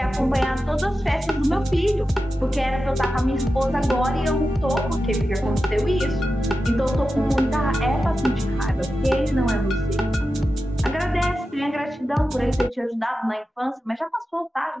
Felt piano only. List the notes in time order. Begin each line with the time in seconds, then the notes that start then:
Already playing: A#2 F3
0.00 G3
0.18 A#3
1.51 C4
2.16 E4
3.69 E4
5.42 C4
7.16 A3
8.03 G3
8.68 C4
9.99 A3
10.21 D4
12.38 C4
12.58 E4